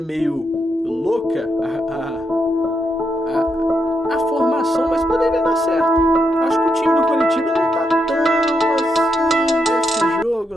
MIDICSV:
0, 0, Header, 1, 3, 480
1, 0, Start_track
1, 0, Tempo, 350877
1, 254, Time_signature, 4, 2, 24, 8
1, 13986, End_track
2, 0, Start_track
2, 0, Title_t, "Santur"
2, 0, Program_c, 0, 15
2, 256, Note_on_c, 0, 64, 73
2, 734, Note_on_c, 0, 76, 94
2, 1214, Note_on_c, 0, 69, 75
2, 1689, Note_off_c, 0, 64, 0
2, 1694, Note_on_c, 0, 64, 73
2, 2168, Note_off_c, 0, 76, 0
2, 2173, Note_on_c, 0, 76, 93
2, 2647, Note_off_c, 0, 69, 0
2, 2653, Note_on_c, 0, 69, 69
2, 3129, Note_off_c, 0, 64, 0
2, 3135, Note_on_c, 0, 64, 77
2, 3609, Note_off_c, 0, 76, 0
2, 3614, Note_on_c, 0, 76, 88
2, 4089, Note_off_c, 0, 69, 0
2, 4094, Note_on_c, 0, 69, 77
2, 4569, Note_off_c, 0, 64, 0
2, 4575, Note_on_c, 0, 64, 69
2, 5051, Note_off_c, 0, 76, 0
2, 5056, Note_on_c, 0, 76, 88
2, 5531, Note_off_c, 0, 69, 0
2, 5537, Note_on_c, 0, 69, 68
2, 6010, Note_off_c, 0, 64, 0
2, 6016, Note_on_c, 0, 64, 77
2, 6491, Note_off_c, 0, 76, 0
2, 6497, Note_on_c, 0, 76, 92
2, 6970, Note_off_c, 0, 69, 0
2, 6976, Note_on_c, 0, 69, 75
2, 7449, Note_off_c, 0, 64, 0
2, 7455, Note_on_c, 0, 64, 70
2, 7931, Note_off_c, 0, 64, 0
2, 7936, Note_on_c, 0, 64, 76
2, 8411, Note_off_c, 0, 76, 0
2, 8417, Note_on_c, 0, 76, 91
2, 8890, Note_off_c, 0, 69, 0
2, 8895, Note_on_c, 0, 69, 77
2, 9368, Note_off_c, 0, 64, 0
2, 9374, Note_on_c, 0, 64, 74
2, 9849, Note_off_c, 0, 76, 0
2, 9855, Note_on_c, 0, 76, 91
2, 10328, Note_off_c, 0, 69, 0
2, 10334, Note_on_c, 0, 69, 71
2, 10809, Note_off_c, 0, 64, 0
2, 10814, Note_on_c, 0, 64, 76
2, 11289, Note_off_c, 0, 76, 0
2, 11295, Note_on_c, 0, 76, 97
2, 11768, Note_off_c, 0, 69, 0
2, 11774, Note_on_c, 0, 69, 77
2, 12249, Note_off_c, 0, 64, 0
2, 12254, Note_on_c, 0, 64, 69
2, 12727, Note_off_c, 0, 76, 0
2, 12733, Note_on_c, 0, 76, 98
2, 13208, Note_off_c, 0, 69, 0
2, 13213, Note_on_c, 0, 69, 76
2, 13688, Note_off_c, 0, 64, 0
2, 13693, Note_on_c, 0, 64, 84
2, 13986, Note_off_c, 0, 64, 0
2, 13986, Note_off_c, 0, 69, 0
2, 13986, Note_off_c, 0, 76, 0
2, 13986, End_track
3, 0, Start_track
3, 0, Title_t, "Drums"
3, 256, Note_on_c, 9, 42, 75
3, 392, Note_off_c, 9, 42, 0
3, 496, Note_on_c, 9, 42, 59
3, 633, Note_off_c, 9, 42, 0
3, 736, Note_on_c, 9, 42, 82
3, 873, Note_off_c, 9, 42, 0
3, 977, Note_on_c, 9, 42, 35
3, 1114, Note_off_c, 9, 42, 0
3, 1216, Note_on_c, 9, 42, 73
3, 1352, Note_off_c, 9, 42, 0
3, 1454, Note_on_c, 9, 42, 66
3, 1591, Note_off_c, 9, 42, 0
3, 1694, Note_on_c, 9, 42, 76
3, 1831, Note_off_c, 9, 42, 0
3, 1935, Note_on_c, 9, 42, 49
3, 1999, Note_off_c, 9, 42, 0
3, 1999, Note_on_c, 9, 42, 62
3, 2136, Note_off_c, 9, 42, 0
3, 2174, Note_on_c, 9, 42, 75
3, 2311, Note_off_c, 9, 42, 0
3, 2414, Note_on_c, 9, 42, 61
3, 2551, Note_off_c, 9, 42, 0
3, 2655, Note_on_c, 9, 42, 78
3, 2791, Note_off_c, 9, 42, 0
3, 2895, Note_on_c, 9, 42, 35
3, 3032, Note_off_c, 9, 42, 0
3, 3134, Note_on_c, 9, 42, 71
3, 3270, Note_off_c, 9, 42, 0
3, 3374, Note_on_c, 9, 42, 69
3, 3511, Note_off_c, 9, 42, 0
3, 3613, Note_on_c, 9, 42, 77
3, 3750, Note_off_c, 9, 42, 0
3, 3853, Note_on_c, 9, 42, 47
3, 3990, Note_off_c, 9, 42, 0
3, 4093, Note_on_c, 9, 42, 74
3, 4230, Note_off_c, 9, 42, 0
3, 4335, Note_on_c, 9, 42, 57
3, 4471, Note_off_c, 9, 42, 0
3, 4573, Note_on_c, 9, 42, 76
3, 4710, Note_off_c, 9, 42, 0
3, 5054, Note_on_c, 9, 42, 77
3, 5190, Note_off_c, 9, 42, 0
3, 5294, Note_on_c, 9, 42, 63
3, 5431, Note_off_c, 9, 42, 0
3, 5534, Note_on_c, 9, 42, 75
3, 5670, Note_off_c, 9, 42, 0
3, 5775, Note_on_c, 9, 42, 48
3, 5839, Note_off_c, 9, 42, 0
3, 5839, Note_on_c, 9, 42, 63
3, 5975, Note_off_c, 9, 42, 0
3, 6015, Note_on_c, 9, 42, 76
3, 6152, Note_off_c, 9, 42, 0
3, 6495, Note_on_c, 9, 42, 77
3, 6631, Note_off_c, 9, 42, 0
3, 6735, Note_on_c, 9, 42, 33
3, 6872, Note_off_c, 9, 42, 0
3, 6975, Note_on_c, 9, 42, 72
3, 7112, Note_off_c, 9, 42, 0
3, 7215, Note_on_c, 9, 42, 65
3, 7351, Note_off_c, 9, 42, 0
3, 7455, Note_on_c, 9, 42, 68
3, 7592, Note_off_c, 9, 42, 0
3, 7696, Note_on_c, 9, 42, 47
3, 7762, Note_off_c, 9, 42, 0
3, 7762, Note_on_c, 9, 42, 61
3, 7899, Note_off_c, 9, 42, 0
3, 7936, Note_on_c, 9, 42, 71
3, 8073, Note_off_c, 9, 42, 0
3, 8415, Note_on_c, 9, 42, 75
3, 8552, Note_off_c, 9, 42, 0
3, 8657, Note_on_c, 9, 42, 34
3, 8793, Note_off_c, 9, 42, 0
3, 8896, Note_on_c, 9, 42, 72
3, 9032, Note_off_c, 9, 42, 0
3, 9137, Note_on_c, 9, 42, 58
3, 9273, Note_off_c, 9, 42, 0
3, 9377, Note_on_c, 9, 42, 72
3, 9513, Note_off_c, 9, 42, 0
3, 9617, Note_on_c, 9, 42, 46
3, 9681, Note_off_c, 9, 42, 0
3, 9681, Note_on_c, 9, 42, 59
3, 9818, Note_off_c, 9, 42, 0
3, 9855, Note_on_c, 9, 42, 75
3, 9992, Note_off_c, 9, 42, 0
3, 10094, Note_on_c, 9, 42, 57
3, 10231, Note_off_c, 9, 42, 0
3, 10334, Note_on_c, 9, 42, 76
3, 10471, Note_off_c, 9, 42, 0
3, 10574, Note_on_c, 9, 42, 34
3, 10711, Note_off_c, 9, 42, 0
3, 10813, Note_on_c, 9, 42, 67
3, 10950, Note_off_c, 9, 42, 0
3, 11055, Note_on_c, 9, 42, 63
3, 11192, Note_off_c, 9, 42, 0
3, 11294, Note_on_c, 9, 42, 70
3, 11431, Note_off_c, 9, 42, 0
3, 11534, Note_on_c, 9, 42, 46
3, 11598, Note_off_c, 9, 42, 0
3, 11598, Note_on_c, 9, 42, 56
3, 11735, Note_off_c, 9, 42, 0
3, 11772, Note_on_c, 9, 42, 73
3, 11909, Note_off_c, 9, 42, 0
3, 12015, Note_on_c, 9, 42, 62
3, 12151, Note_off_c, 9, 42, 0
3, 12254, Note_on_c, 9, 42, 76
3, 12390, Note_off_c, 9, 42, 0
3, 12493, Note_on_c, 9, 42, 35
3, 12630, Note_off_c, 9, 42, 0
3, 12734, Note_on_c, 9, 42, 74
3, 12871, Note_off_c, 9, 42, 0
3, 12974, Note_on_c, 9, 42, 63
3, 13111, Note_off_c, 9, 42, 0
3, 13214, Note_on_c, 9, 42, 71
3, 13350, Note_off_c, 9, 42, 0
3, 13454, Note_on_c, 9, 42, 45
3, 13520, Note_off_c, 9, 42, 0
3, 13520, Note_on_c, 9, 42, 55
3, 13562, Note_off_c, 9, 42, 0
3, 13562, Note_on_c, 9, 42, 45
3, 13602, Note_off_c, 9, 42, 0
3, 13602, Note_on_c, 9, 42, 36
3, 13638, Note_off_c, 9, 42, 0
3, 13638, Note_on_c, 9, 42, 29
3, 13675, Note_off_c, 9, 42, 0
3, 13675, Note_on_c, 9, 42, 24
3, 13812, Note_off_c, 9, 42, 0
3, 13986, End_track
0, 0, End_of_file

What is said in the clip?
meio louca a, a, a, a formação, mas poderia dar certo. Acho que o time do Coritiba não tá tão assim esse jogo,